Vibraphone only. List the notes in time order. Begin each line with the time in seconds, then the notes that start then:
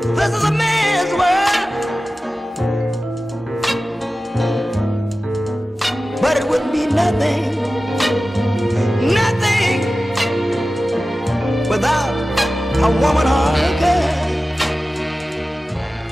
Already playing: A4
0.60 A5
0.82 C5
1.27 E5
1.71 G4
2.37 G5
2.59 C5
3.02 E5
3.47 G4
4.13 G5
4.35 C5
4.79 E5
5.23 G4
5.90 G5
6.12 C5
6.56 E5
6.99 G4
7.66 G5
7.88 C5
8.33 F5
8.76 G4
8.99 C5
9.43 G5
9.65 C5
10.09 F5
10.54 G4
10.75 C5
11.19 G5
11.41 C5
11.85 E5
12.30 G4
12.52 C5
12.95 G5
13.17 C5
13.61 E5